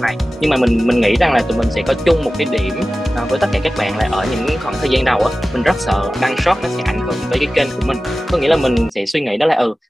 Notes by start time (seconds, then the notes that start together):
Already playing: F#3 B3 D#4 B4 C#5 D#5 F#5 D#6, riser
0.08 B2 D#5, closed hi-hat
0.20 D#2 F#3 A#3 D#4 A#4 D#5, kick, closed hi-hat, mid tom
0.32 A#4, closed hi-hat
0.43 A#1 D#4 F#4, closed hi-hat, mid tom
0.55 D#5, closed hi-hat
0.67 D#2 D#4, kick, closed hi-hat, mid tom
0.79 F#5, closed hi-hat
0.91 A#1 F#3 A#3 D#4 G#4, closed hi-hat, mid tom
1.03 A#4, closed hi-hat
1.15 D#2 D#4 C#5, kick, closed hi-hat, mid tom
1.27 D#5
1.39 A#1 F#3 A#3 D#4 C#5, closed hi-hat, mid tom
1.51 A#1 F#5, closed hi-hat
1.62 D#2 D#4, kick, closed hi-hat, mid tom
1.74 A#4
1.86 A#1 D#4, closed hi-hat, mid tom
1.98 A#1 D#5, closed hi-hat
2.10 G#1 G#3 B3 D#4 B4 D#5 G#5, kick, closed hi-hat, mid tom
2.22 B4, closed hi-hat, mid tom
2.34 G#2 D#4, closed hi-hat, mid tom
2.46 D#5, closed hi-hat, mid tom
2.58 G#1 D#4, kick, closed hi-hat, mid tom
2.69 G#5, closed hi-hat, mid tom
2.82 G#2 G#3 B3 D#4 A#4, closed hi-hat, mid tom
2.94 B4, closed hi-hat, mid tom
3.05 G#1 D#4, kick, closed hi-hat, mid tom
3.17 D#5, closed hi-hat, mid tom
3.29 G#2 D#4, closed hi-hat, mid tom
3.41 G#2 G#5, closed hi-hat, mid tom
3.53 G#1 D#4, kick, closed hi-hat, mid tom
3.65 B4, mid tom
3.76 G#2 G#3 B3 D#4 B4, closed hi-hat, mid tom
3.89 G#2 D#5, closed hi-hat, mid tom
4.00 D#2 F#3 A#3 D#4 F#4 A#4 D#5 F#5 D#6, kick, closed hi-hat, crash, impact
4.13 A#4, closed hi-hat
4.24 A#1 D#4, clap, open hi-hat
4.36 D#5, closed hi-hat
4.48 D#2 D#4 F#4, kick, snare, clap, closed hi-hat
4.60 F#5, closed hi-hat
4.72 A#1 F#3 A#3 D#4 G#4, open hi-hat
4.84 A#4, closed hi-hat
4.96 D#2 D#4 A#4, kick, closed hi-hat
5.08 D#5
5.20 A#1 F#3 A#3 D#4 C#5, open hi-hat
5.32 A#1 F#5, closed hi-hat
5.43 D#2 D#4, kick, snare, clap, closed hi-hat
5.56 A#4
5.67 A#1 D#4 A#4, open hi-hat
5.79 A#1 D#5, closed hi-hat
5.91 B1 F#3 B3 D#4 G#4 B4 D#5 D#6, kick, closed hi-hat
6.03 B4, closed hi-hat
6.15 B2 D#4, clap, open hi-hat
6.27 D#5, closed hi-hat
6.39 B1 D#4, kick, snare, clap, closed hi-hat
6.51 F#5, closed hi-hat
6.62 B2 F#3 B3 D#4 F#4 G#4, open hi-hat
6.74 B4, closed hi-hat
6.86 B1 D#4, kick, closed hi-hat
6.98 D#5
7.10 B2 F#3 B3 D#4 C#5, snare, open hi-hat
7.21 B2 F#5, closed hi-hat
7.33 B1 D#4, kick, snare, clap, closed hi-hat
7.46 B4
7.57 B2 D#4, open hi-hat
7.70 B2 D#5, closed hi-hat
7.81 D#2 F#3 A#3 D#4 F#4 A#4 D#6, kick, closed hi-hat
7.94 A#4, closed hi-hat
8.05 A#1 D#4, clap, open hi-hat
8.17 D#5, closed hi-hat
8.29 D#2 D#4 F#4, kick, snare, clap, closed hi-hat
8.41 F#5, closed hi-hat
8.53 A#1 F#3 A#3 D#4 G#4, open hi-hat
8.64 A#4, closed hi-hat
8.77 D#2 D#4 A#4, kick, closed hi-hat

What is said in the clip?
này. Nhưng mà mình mình nghĩ rằng là tụi mình sẽ có chung một cái điểm uh, với tất cả các bạn là ở những khoảng thời gian đầu á mình rất sợ đăng shop nó sẽ ảnh hưởng tới cái kênh của mình có nghĩa là mình sẽ suy nghĩ đó là ừ